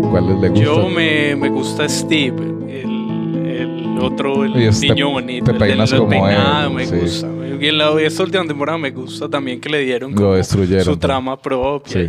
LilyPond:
\new Staff \with { instrumentName = "Nylon-string guitar" } { \time 12/8 \key a \minor \tempo 4. = 40 << { <e' gis'>4. <e' a'>1 r8 | <a, e c' e' a' c''>1. | } \\ { a,16 e16 c'16 e16 a16 c'16 a16 e16 c'16 e16 a16 c'16 a16 e16 c'16 e16 a16 c'16 a16 e16 c'16 e16 a16 c'16 | r1. | } >> }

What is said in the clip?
¿Cuáles le gusta? Yo me, me gusta Steve, el, el otro, el Y es- te- niño bonito. te el del- peinas el como peinado, él, me sí. gusta. Y en la, esta última temporada me gusta también que le dieron Lo como destruyeron, su trama propia.